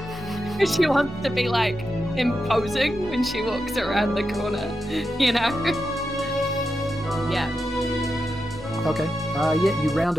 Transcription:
Already playing: A1 A2 E3 A3 C#4 E4 F#4 A4 E5 A5
0.01 C#5
0.21 G#3 G#4 E5 G#5
0.42 A5
0.60 E3 F#3 A3 C#4 E4 F#4 E5 F#5 C#6
0.82 A5
1.02 D4 E5
1.22 C#5
1.43 C#4 A4
1.64 E4
1.83 E3 E4 E5
2.04 F#3 C#4 F#4 F#5
2.24 G#1 G#2 F3 G#3 B3 D4 G#4 F5 G#5 D6
2.46 G#3
2.65 D4
2.85 F4
3.04 B3 B4 B5
3.27 D5
3.47 F5
3.66 B5
3.83 F3 G#3 B3 C#4 D4 G#4 F5 G#5 D6
4.06 B5
4.24 B3 F5
4.47 D5
4.67 B4
4.86 F4
5.06 G#3 B3 B4 B5
5.26 D4
5.44 G#1 G#2 E3 B3 C#4 D4 E4 C#5 E5 C#6 D6
5.66 G#3
5.85 D4
6.06 E4
6.25 C#4 B4
6.47 D5
6.64 B3 E5
6.86 B5
7.05 E3 B3 D4 E4 B4 E5 B5 D6
7.25 B5
7.45 E4 E5
7.64 D5
7.83 B4
8.04 E4
8.23 G#3
8.43 D4
8.62 A1 A2 E3 A3 C#4 E4 C#5 E5 C#6
8.83 E3
9.03 C#4
9.23 E4
9.44 A3 A4
9.88 B3 E5

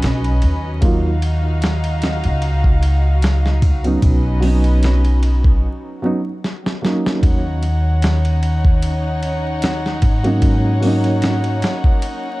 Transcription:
Already playing: F#3 B3 C#4 D#4 F#4 B4 D#5
0.02 B1, snare, ride
0.24 ride
0.42 D#2, ride
0.81 F#3 A#3 D#4 F4 F#4 F5, kick, ride
1.22 ride
1.62 snare, ride
1.84 ride
2.02 snare, ride
2.24 C#2, ride
2.42 ride
2.64 kick
2.83 ride
3.22 snare, ride
3.46 snare
3.62 kick, ride
3.84 F#3 B3 C#4 D#4, ride
4.01 B1 C#4 B4 D#5, kick, ride
4.40 F#3 B3, open hi-hat
4.45 C#4 D#4
4.64 ride
4.83 snare, ride
5.05 ride
5.23 ride
5.44 kick
6.02 F#3 B3 C#4 D#4
6.44 snare
6.66 snare
6.82 F#3 A#3 C#4 D#4, snare
7.06 snare
7.23 D#2 C#4 D#4 C#5 F#5, kick, ride
7.63 ride
8.02 snare, ride
8.25 ride
8.43 ride
8.65 kick
8.82 ride
9.23 ride
9.62 snare, ride
9.86 snare
10.02 G#2, kick, ride
10.23 F#3 A#3 C#4 D#4, ride
10.42 kick, ride
10.80 F#3 A#3, open hi-hat
10.85 C#4 D#4
11.04 ride
11.22 snare, ride
11.44 ride
11.62 snare, ride
11.84 kick
12.02 ride

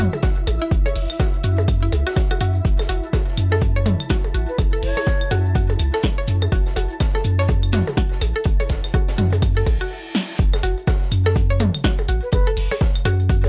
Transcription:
Already playing: E4 E5
0.13 percussion blips, shaker
0.22 F#4, kick, snare, closed hi-hat, shaker
0.47 A1, closed hi-hat, percussion blips, claves, shaker
0.62 E4, shaker
0.71 F#1, kick, closed hi-hat, shaker
0.86 C#5, closed hi-hat, percussion blips
0.95 F#1, closed hi-hat, open hi-hat, shaker
1.10 claves, shaker
1.19 F#4, kick, snare, closed hi-hat, percussion blips, shaker
1.43 F#2 F#4, closed hi-hat, shaker
1.58 percussion blips, shaker
1.68 kick, closed hi-hat, claves, shaker
1.82 E4, closed hi-hat
1.92 C#2, closed hi-hat, percussion blips, shaker
2.07 F#4, snare, shaker
2.16 F#4, kick, snare, closed hi-hat, shaker
2.31 F#4, percussion blips, claves
2.40 F#2 F#4, closed hi-hat, shaker
2.55 shaker
2.65 F#1 A5, kick, closed hi-hat, shaker
2.79 snare, percussion blips, claves
2.89 F#1 F#4, closed hi-hat, shaker
3.03 shaker
3.13 F#4, kick, snare, closed hi-hat, percussion blips, shaker
3.28 snare
3.37 F#2, closed hi-hat, claves, shaker
3.51 A4, snare, percussion blips, shaker
3.61 kick, closed hi-hat, shaker
3.76 C#5
3.86 closed hi-hat, mid tom, percussion blips, shaker
4.00 claves, shaker
4.09 F#4, kick, snare, closed hi-hat, shaker
4.24 percussion blips
4.34 A1 F#4, closed hi-hat, shaker
4.48 B4, shaker
4.58 F#1, kick, closed hi-hat, percussion blips, claves, shaker
4.73 A4, closed hi-hat
4.83 F#1 C#5, closed hi-hat, open hi-hat, shaker
4.97 C#5, percussion blips, shaker
5.06 kick, snare, closed hi-hat, shaker
5.21 claves
5.30 F#2 F#4, closed hi-hat, percussion blips, shaker
5.46 shaker
5.55 F#4, kick, closed hi-hat, shaker
5.70 closed hi-hat, percussion blips
5.79 C#2, closed hi-hat, claves, shaker
5.93 A4, snare, shaker
6.03 kick, snare, closed hi-hat, percussion blips, shaker
6.18 C#5
6.27 F#2, closed hi-hat, shaker
6.42 percussion blips, claves, shaker
6.52 F#1 F#4, kick, closed hi-hat, shaker
6.66 snare
6.76 F#1 F#4, closed hi-hat, percussion blips, shaker
6.90 shaker
7.00 kick, snare, closed hi-hat, claves, shaker
7.15 A4, snare, percussion blips
7.24 F#2, closed hi-hat, shaker
7.39 C#5, snare, shaker
7.48 kick, closed hi-hat, percussion blips, shaker
7.63 claves
7.72 F#4, snare, closed hi-hat, mid tom, shaker
7.87 snare, percussion blips, shaker
7.97 F#4, kick, snare, closed hi-hat, shaker
8.11 snare
8.21 A1, closed hi-hat, percussion blips, claves, shaker
8.36 A4, shaker
8.44 F#1, kick, closed hi-hat, shaker
8.60 C#5, closed hi-hat, percussion blips
8.69 F#1, kick, snare, closed hi-hat, shaker
8.84 snare, claves, shaker
8.94 F#4, kick, closed hi-hat, percussion blips, shaker
9.08 snare, closed hi-hat
9.18 F#2 F#4, snare, closed hi-hat, mid tom, shaker
9.33 closed hi-hat, percussion blips, shaker
9.42 kick, closed hi-hat, reverse cymbal, claves, shaker
9.57 A4, closed hi-hat
9.66 A1, kick, closed hi-hat, percussion blips, shaker
9.81 F#4, shaker
10.15 snare, zap
10.39 F#1, kick, closed hi-hat, shaker
10.53 snare, percussion blips, claves
10.63 F#1 F#4, closed hi-hat, shaker
10.78 shaker
10.87 F#4, kick, snare, closed hi-hat, percussion blips, shaker
11.02 snare, shaker
11.11 F#2, closed hi-hat, claves, shaker
11.26 A4, snare, percussion blips, shaker
11.35 kick, closed hi-hat, shaker
11.50 C#5, shaker
11.60 closed hi-hat, mid tom, percussion blips, shaker
11.74 claves, shaker
11.84 F#4, kick, snare, closed hi-hat, shaker
11.98 percussion blips, shaker
12.08 A1 F#4, closed hi-hat, shaker
12.23 B4, shaker
12.32 F#1 B4, kick, closed hi-hat, percussion blips, claves, shaker
12.47 A4, closed hi-hat
12.57 F#1, closed hi-hat, open hi-hat, shaker
12.71 C#5, percussion blips, shaker
12.81 kick, snare, closed hi-hat, shaker
12.95 claves, shaker
13.05 F#2 F#4, closed hi-hat, percussion blips, shaker
13.20 shaker
13.29 F#4, kick, closed hi-hat, shaker
13.44 C#5, closed hi-hat, percussion blips, shaker

